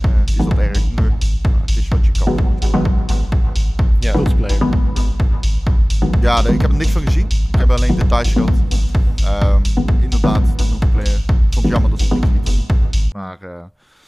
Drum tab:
HH |-o-o-o-o|-o-o-o-o|-o-o-o-o|-o-o-o-o|
BD |o-o-o-o-|o-o-o-o-|o-o-o-o-|o-o-o-o-|

HH |-o-o-o-o|-o-o-o-o|-o-o-o-o|
BD |o-o-o-o-|o-o-o-o-|o-o-o-o-|